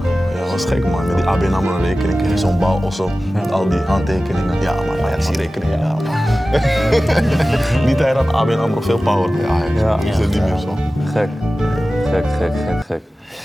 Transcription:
<<
  \new Staff \with { instrumentName = "Cavaquinho" } { \time 4/4 \key f \mixolydian \tempo 4 = 94 <ees' a' c'' f''>8 <ees' a' c'' f''>16 <ees' a' c'' f''>16 r16 <a' c'' f''>8 <a' c'' f''>16 <ees' a' c'' f''>8 <ees' a' c'' f''>16 <ees' a' c'' f''>16 <ees' a' c'' f''>16 <a' c'' f''>16 <ees' a' c'' f''>16 <a' c'' f''>16 | \key g \minor <g' bes' d'' f''>8 <g' bes' d'' f''>16 <g' bes' d'' f''>16 r16 <bes' d'' f''>8 <bes' d'' f''>16 <g' bes' d'' f''>8 <g' bes' d'' f''>16 <g' bes' d'' f''>16 <g' bes' d'' f''>16 <bes' d'' f''>16 <g' bes' d'' f''>16 <bes' d'' f''>16 | <g' d'' ees''>8 <d' g' d'' ees''>16 <d' g' d'' ees''>16 r16 <g' d'' ees''>8 <g' d'' ees''>16 <g' d'' ees''>8 <d' g' d'' ees''>16 <d' g' d'' ees''>16 <d' g' d'' ees''>16 <g' d'' ees''>16 <d' g' d'' ees''>16 <g' d'' ees''>16 | <ees' bes' c'' ees''>8 <ees' bes' c'' ees''>16 <ees' bes' c'' ees''>16 r16 <bes' c'' ees''>8 <bes' c'' ees''>16 <ees' bes' c'' ees''>8 <ees' bes' c'' ees''>16 <ees' bes' c'' ees''>16 <ees' bes' c'' ees''>16 <bes' c'' ees''>16 <ees' bes' c'' ees''>16 <bes' c'' ees''>16 |
<d' a' d'' fis''>8 <d' a' d'' fis''>16 <d' a' d'' fis''>16 r16 <a' d'' fis''>8 <a' d'' fis''>16 <d' a' d'' fis''>8 <d' a' d'' fis''>16 <d' a' d'' fis''>16 <d' a' d'' fis''>16 <a' d'' fis''>16 <d' a' d'' fis''>16 <a' d'' fis''>16 | }
  \new Staff \with { instrumentName = "Clarinet" } { \time 4/4 \key f \mixolydian c''8 bes'4 a'4. r4 | \key g \minor r4 r16 f'16 g'16 a'16 bes'16 d'16 f'16 a'16 bes'4~ | bes'8 r4 a''16 fis''16 g''16 f''16 e''16 ees''16 d''16 ees''16 f''16 d''16 | ees''16 d''16 c''16 bes'16 a'16 bes'16 g'16 fis'16 f'2 |
r2 a'16 bes'16 b'16 d''16 c''16 d''16 ees''16 fis''16 | }
  \new Staff \with { instrumentName = "Tenor saxophone" } { \time 4/4 \key f \mixolydian r2 r8 f'8 ees'4 | \key g \minor r1 | r1 | r1 |
r1 | }
  \new Staff \with { instrumentName = "Nylon-string guitar" } { \time 4/4 \key f \mixolydian << { <ees a c'>8 r16 <ees a c'>8 <ees a c'>8. <ees a c'>8 r16 <ees a c'>8. <ees a c'>16 r16 | \key g \minor <f bes d'>8. <f bes d'>8. <f bes d'>16 r16 <f bes d'>8 r16 <f bes d'>8 <f bes d'>8 <bes g'>16~ | <bes g'>8. <bes d' g'>8 <bes d' g'>8 <bes d' g'>16 <bes d' g'>8 <bes d' g'>8 r16 <bes d' g'>8. | <bes c' g'>4 <bes c' g'>8. <bes c' g'>8. <bes c' g'>4 <bes c' g'>16 r16 |
<a d' fis'>8. r16 <a d' fis'>8 r16 <a d' fis'>8. <a d' fis'>4 <a d' fis'>8 | } \\ { f,4 c4 f,4 c4 | g,4 d4 g,4 d4 | ees4 bes,4 ees4 bes,4 | ees4 ees4 ees4 ees4 |
d4 a,4 d4 a,4 | } >> }
  \new Staff \with { instrumentName = "Fingered electric bass" } { \clef bass \time 4/4 \key f \mixolydian f,,8 r8 c,8. f,,16 c,8 r16 c,16 c,8. ges,,16 | \key g \minor g,,8 r16 g,,16 g,8. d,16 d,8. g,,16 g,,8. d,16 | ees,8 r16 ees,16 ees8. bes,,16 bes,,8. ees,16 ees,8. bes,,16 | ees,8 r16 ees,16 ees8. g,16 g,8. ees,16 ees,8. ees,16 |
d,8 r16 d,16 d8. a,,16 a,,8. d,16 d,8. a,,16 | }
>>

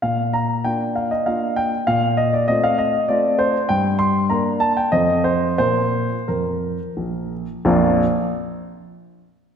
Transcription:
\new Staff \with { instrumentName = "Grand piano" } { \time 3/4 \key bes \major \tempo 4 = 96 << { f''8 bes''8 g''8 f''16 ees''16 f''8 g''8 | f''8 ees''16 d''16 ees''16 f''16 ees''8 d''8 c''8 | g''8 c'''8 bes''8 a''16 g''16 ees''8 c''8 | c''4 bes'4. r8 |
<bes,, f, f bes d' f'>8 r2 r8 | } \\ { bes,4 <bes d' f'>4 <bes d' f'>4 | bes,4 <a c' f'>4 <a c' f'>4 | g,4 <bes d' bes'>4 <f, c' f' a'>4 | <bes, f' bes'>4 f,4 bes,,4 |
r2. | } >> }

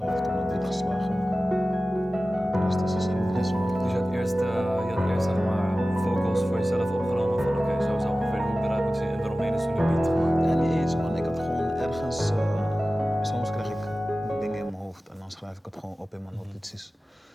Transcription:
<<
  \new Staff \with { instrumentName = "Harp" } { \time 6/8 \key e \major \tempo 4. = 49 <fis' e'' fis'' b''>16 e''16 gis''16 fis''16 gis''16 fis''16 e''16 fis'16 gis''16 fis'16 e''16 fis''16 | b''16 e''16 a''16 gis''16 a''16 b''16 e''16 b'16 a''16 b'16 e''16 b''16 | b''16 cis''16 a''16 gis''16 a''16 b''16 cis''16 b'16 a''16 b'16 cis''16 b''16 | ais''16 e''16 gis''16 fis''16 gis''16 ais''16 e''16 ais'16 gis''16 ais'16 e''16 ais''16 |
gis''16 e''16 fis''16 e''16 fis''16 gis''16 e''16 gis'16 fis''16 gis'16 e''16 gis''16 | gis''16 cis''16 fis''16 e''16 fis''16 gis''16 cis''16 gis'16 fis''16 gis'16 cis''16 gis''16 | }
  \new Staff \with { instrumentName = "Harp" } { \clef bass \time 6/8 \key e \major <cis, fis b>8 fis8 gis4. gis8 | <fis,, fis,>8 a8 b4. b8 | <fis,, fis,>8 gis8 b8 cis'4 b8 | cis,8 gis8 ais4. ais8 |
<e,, e,>8 gis8 b4. b8 | <gis,, gis,>8 gis8 cis'4. cis'8 | }
>>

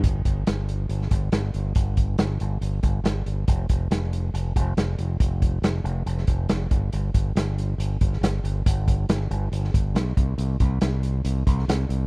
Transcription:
<<
  \new Staff \with { instrumentName = "Fingered electric bass" } { \clef bass \time 4/4 \key f \major \tempo 4 = 139 g,,8 g,,8 g,,4 g,,8 g,,8 g,,8 g,,8 | g,,4 g,,8 g,,8 g,,8 g,,8 g,,8 g,,8 | f,,8 f,,8 f,,4 f,,8 f,,8 f,,8 f,,8 | f,,4 f,,8 f,,8 f,,8 f,,8 f,,8 g,,8 |
g,,8 g,,8 g,,4 g,,8 g,,8 g,,8 g,,8 | g,,4 g,,8 g,,8 g,,8 g,,8 b,,8 c,8 | c,8 c,8 c,4 c,8 c,8 c,8 c,8 | }
  \new DrumStaff \with { instrumentName = "Drums" } \drummode { \time 4/4 <hh bd>8 <hh bd>8 <hh sn>8 hh8 hh16 sn16 <hh bd>8 <hh sn>8 hh8 | <hh bd>8 <hh bd>8 <hh sn>8 hh8 hh8 <hh bd>8 <hh sn>8 hh8 | <hh bd>8 <hh bd>8 <hh sn>8 hh8 hh8 <hh bd>8 <hh sn>8 hh8 | <hh bd>8 <hh bd>8 <hh sn>8 hh8 hh16 sn16 <hh bd>8 <hh sn>8 <hh bd>8 |
hh8 <hh bd>8 <hh sn>8 hh8 hh8 <hh bd>16 sn16 <hh sn>8 hh8 | <hh bd>8 <hh bd>8 <hh sn>8 hh8 hh16 sn16 <hh bd>8 <hh sn>8 <hh bd>8 | hh8 <hh bd>8 <hh sn>8 hh8 hh8 <hh bd>16 sn16 <hh sn>8 hh8 | }
>>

